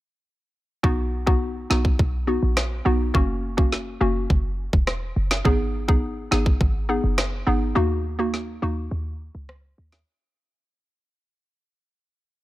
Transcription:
0.83 808-style bass B1, synth pluck B3 D#4 F#4, kick
1.26 synth pluck B3 D#4 F#4, kick
1.70 808-style bass B1, synth pluck B3 D#4 F#4, snare
1.85 kick
1.99 808-style bass B1, kick
2.27 synth pluck B3 D#4 F#4
2.43 808-style bass A#1
2.57 cross-stick, snare
2.85 808-style bass B1, synth pluck B3 D#4 F#4
3.14 808-style bass F#1, synth pluck A#3 C#4 F#4, kick
3.57 synth pluck A#3 C#4 F#4, kick
3.72 snare
4.01 808-style bass F#1, synth pluck A#3 C#4 F#4
4.30 808-style bass F#1, kick
4.73 808-style bass E1, kick
4.87 cross-stick, snare
5.16 808-style bass F#1
5.31 snare
5.45 808-style bass G#1, synth pluck B3 D#4 G#4, kick
5.88 synth pluck B3 D#4 G#4, kick
6.31 808-style bass G#1, synth pluck B3 D#4 G#4, snare
6.46 kick
6.61 808-style bass G#1, kick
6.89 synth pluck B3 D#4 G#4
7.04 808-style bass F#1
7.18 cross-stick, snare
7.47 808-style bass G#1, synth pluck B3 D#4 G#4
7.75 808-style bass D#2, synth pluck A#3 D#4 F#4
8.19 synth pluck A#3 D#4 F#4
8.34 snare
8.62 808-style bass D#2, synth pluck A#3 D#4 F#4
8.91 808-style bass D#2
9.35 808-style bass C#2
9.49 cross-stick
9.78 808-style bass D#2
9.92 snare

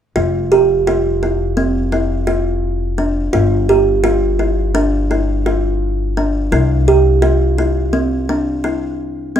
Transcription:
0.16 upright bass F1, kalimba F4
0.52 kalimba G4
0.87 kalimba F4
1.23 kalimba E4
1.57 kalimba C4
1.92 kalimba E4
2.27 kalimba F4
2.98 kalimba D4
3.33 upright bass G1, kalimba F4
3.69 kalimba G4
4.04 kalimba F4
4.39 kalimba E4
4.75 kalimba D4
5.11 kalimba E4
5.46 kalimba F4
6.17 kalimba D4
6.52 upright bass C2, kalimba E4
6.88 kalimba G4
7.22 kalimba F4
7.58 kalimba E4
7.93 kalimba C4
8.29 kalimba D4
8.64 kalimba E4
9.36 kalimba C4

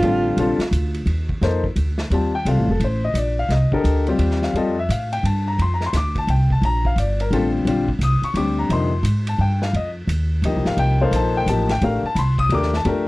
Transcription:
Already playing: alto saxophone F4
0.02 upright bass A1, grand piano D3 G3 C4 F4 A4, ride
0.37 upright bass A#1, grand piano D3 G3 C4 F4 A4, ride
0.58 muted upright bass stroke, snare, ride
0.71 upright bass D2, hi-hat pedal, ride
0.94 ride
1.06 upright bass D#2, ride
1.29 kick
1.41 upright bass F2, grand piano A#3 D#4 A4 C5, snare, ride
1.64 kick
1.76 upright bass D2, hi-hat pedal, ride
1.98 snare
2.10 upright bass D#2, grand piano G3 C4 F4 G4 A5, ride
2.35 grand piano G5
2.45 upright bass C2, grand piano G3 C4 F4 A4 F5, ride
2.57 upright bass A1
2.68 upright bass F1, grand piano A4
2.80 upright bass A1, ride
2.84 grand piano C5
3.04 grand piano D#5
3.14 upright bass A#1, grand piano D5, hi-hat pedal, ride
3.39 grand piano F5
3.49 upright bass C2, grand piano D#5, snare, ride
3.72 grand piano D3 G4 A4 A#4, muted upright bass stroke, kick
3.84 upright bass D2, hi-hat pedal, ride
4.07 grand piano G3 C4 F4 G4, ride
4.18 upright bass D#2, ride
4.31 snare
4.42 grand piano F5, snare
4.54 upright bass F2, grand piano G3 C4 F4 A4 D#5, ride
4.79 grand piano E5
4.89 upright bass A2, grand piano F5, hi-hat pedal, ride
5.13 grand piano G5, ride
5.23 upright bass G2, grand piano A5, ride
5.48 grand piano A#5
5.58 upright bass F2, grand piano C6, ride
5.74 grand piano A#5
5.81 snare
5.86 grand piano C6
5.93 upright bass D2, grand piano D6, snare, hi-hat pedal, ride
6.16 grand piano A5, kick, ride
6.27 upright bass C2, grand piano G5, ride
6.50 grand piano A5, kick
6.62 upright bass A#1, grand piano A#5, ride
6.85 grand piano F5, kick
6.96 upright bass G1, grand piano D5, hi-hat pedal, ride
7.20 grand piano A#4, ride
7.31 upright bass A1, grand piano D3 G3 C4 F4 A4, ride
7.65 upright bass A#1, grand piano D3 G3 C4 F4, ride
7.89 kick
7.99 upright bass C2, hi-hat pedal, ride
8.03 grand piano D#6
8.22 grand piano C#6, muted upright bass stroke, ride
8.34 upright bass D2, grand piano D3 G3 C4 G4 D6, ride
8.59 grand piano A#5
8.69 upright bass F2, grand piano C3 F3 A#3 D#4 C6, ride
9.03 upright bass G#2, hi-hat pedal, ride
9.27 grand piano A5, ride
9.38 upright bass G2, grand piano G5
9.62 grand piano F5, snare
9.73 upright bass F2, grand piano D#5, ride
10.07 upright bass D#2, hi-hat pedal, ride
10.42 upright bass D2, grand piano F3 A#3 D#4 G4 D#5, ride
10.54 upright bass C2
10.65 upright bass A1, grand piano F5, snare
10.77 upright bass C2, grand piano G5, ride
11.01 grand piano A#3 D#4 A4 C5 F5
11.11 upright bass A#1, hi-hat pedal, ride
11.15 grand piano A5
11.37 grand piano G5
11.46 upright bass A1, grand piano F3 A#3 D#4 G4 A5, hi-hat pedal, ride
11.69 grand piano G5, snare, ride
11.81 upright bass A1, grand piano A3 D4 G4 A#4 F5, ride
12.03 grand piano A5, muted upright bass stroke
12.15 upright bass C2, grand piano B5, hi-hat pedal, ride
12.19 grand piano C6
12.38 grand piano D#6, kick, ride
12.49 upright bass D#2, grand piano A3 D4 G4 A#4, ride
12.54 grand piano D6
12.62 snare
12.74 grand piano A5, snare
12.85 upright bass F2, grand piano A3 D4 G4 A#4, ride

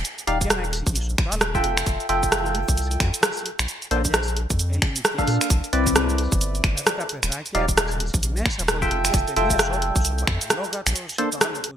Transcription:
0.05 closed hi-hat, cabasa
0.18 closed hi-hat, cabasa
0.27 sub bass D#1, synth stab D#4 G4 D5 F5, open hi-hat
0.41 kick, closed hi-hat, cabasa
0.50 cross-stick, closed hi-hat, cabasa
0.64 cabasa
0.73 open hi-hat
0.87 sub bass A#1, kick, cabasa
0.96 closed hi-hat, cabasa
1.09 cabasa
1.18 finger snap, kick, open hi-hat
1.32 sub bass D#1, closed hi-hat, cabasa
1.41 cross-stick, open hi-hat, cabasa
1.55 synth stab F4 A4 E5 G5, kick, cabasa
1.64 sub bass F1, open hi-hat
1.77 finger snap, closed hi-hat, cabasa
1.86 sub bass F1, kick, closed hi-hat, cabasa
2.00 closed hi-hat, cabasa
2.09 sub bass F1, synth stab F4 A4 E5 G5, open hi-hat
2.23 kick, closed hi-hat, cabasa
2.32 cross-stick, closed hi-hat, cabasa
2.46 cabasa
2.55 open hi-hat
2.68 sub bass C2, kick, cabasa
2.77 closed hi-hat, cabasa
2.91 open hi-hat, cabasa
3.00 sub bass F2, finger snap, kick, open hi-hat
3.14 closed hi-hat, cabasa
3.23 cross-stick, closed hi-hat, cabasa
3.37 cabasa
3.46 open hi-hat
3.59 sub bass A#1, finger snap, closed hi-hat, cabasa
3.68 closed hi-hat, cabasa
3.82 closed hi-hat, cabasa
3.91 sub bass A#1, synth stab A#3 D4 A4 C5, open hi-hat
4.05 kick, closed hi-hat, cabasa
4.14 cross-stick, closed hi-hat, cabasa
4.28 cabasa
4.37 open hi-hat
4.50 sub bass F2, kick, cabasa
4.59 closed hi-hat, cabasa
4.73 cabasa
4.82 finger snap, kick, open hi-hat
4.96 closed hi-hat, cabasa
5.05 cross-stick, open hi-hat, cabasa
5.18 synth stab A#3 D4 A4 F5, kick, cabasa
5.27 sub bass A#2, open hi-hat
5.41 finger snap, closed hi-hat, cabasa
5.50 sub bass C2, kick, closed hi-hat, cabasa
5.64 closed hi-hat, cabasa
5.73 sub bass C2, synth stab C4 E4 B4 D5, open hi-hat
5.87 kick, closed hi-hat, cabasa
5.96 cross-stick, closed hi-hat, cabasa
6.09 cabasa
6.18 open hi-hat
6.32 sub bass G1, kick, cabasa
6.41 closed hi-hat, cabasa
6.55 open hi-hat, cabasa
6.64 sub bass G1, finger snap, kick, open hi-hat
6.77 closed hi-hat, cabasa
6.87 cross-stick, closed hi-hat, cabasa
7.00 cabasa
7.09 open hi-hat
7.23 sub bass D#1, finger snap, closed hi-hat, cabasa
7.32 closed hi-hat, cabasa
7.46 closed hi-hat, cabasa
7.55 sub bass D#1, synth stab D#4 G4 D5 F5, open hi-hat
7.68 kick, closed hi-hat, cabasa
7.78 cross-stick, closed hi-hat, cabasa
7.91 cabasa
8.00 open hi-hat
8.14 sub bass A#1, kick, cabasa
8.23 closed hi-hat, cabasa
8.37 cabasa
8.46 finger snap, kick, open hi-hat
8.59 sub bass D#1, closed hi-hat, cabasa
8.68 cross-stick, open hi-hat, cabasa
8.82 synth stab F4 A4 E5 G5, kick, cabasa
8.91 sub bass F1, open hi-hat
9.05 finger snap, closed hi-hat, cabasa
9.14 sub bass F1, kick, closed hi-hat, cabasa
9.28 closed hi-hat, cabasa
9.36 sub bass F1, synth stab F4 A4 E5 G5, open hi-hat
9.50 kick, closed hi-hat, cabasa
9.59 cross-stick, closed hi-hat, cabasa
9.73 cabasa
9.82 open hi-hat
9.96 sub bass C2, kick, cabasa
10.05 closed hi-hat, cabasa
10.18 open hi-hat, cabasa
10.27 sub bass F2, finger snap, kick, open hi-hat
10.41 closed hi-hat, cabasa
10.50 cross-stick, closed hi-hat, cabasa
10.64 cabasa
10.73 open hi-hat
10.87 sub bass A#1, finger snap, closed hi-hat, cabasa
10.96 closed hi-hat, cabasa
11.09 closed hi-hat, cabasa
11.18 synth stab A#3 D4 A4 C5, open hi-hat
11.32 closed hi-hat, cabasa
11.41 cross-stick, closed hi-hat, cabasa
11.55 cabasa
11.64 open hi-hat

